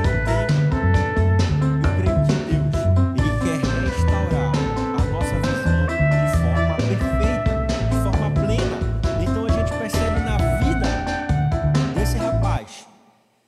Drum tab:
HH |xxxxxxxxxxxxxx|xxxxxxxxxxxxxx|xxxxxxxxxxxxxx|xxxxxxxxxxxxxx|
SD |--o-o-o---o---|--oo--oo--o---|--o---o---o-o-|--o---oo--o---|
BD |o--ooo--oo-oo-|o--ooo--oo----|o--ooo--oo-oo-|o--ooo--oo----|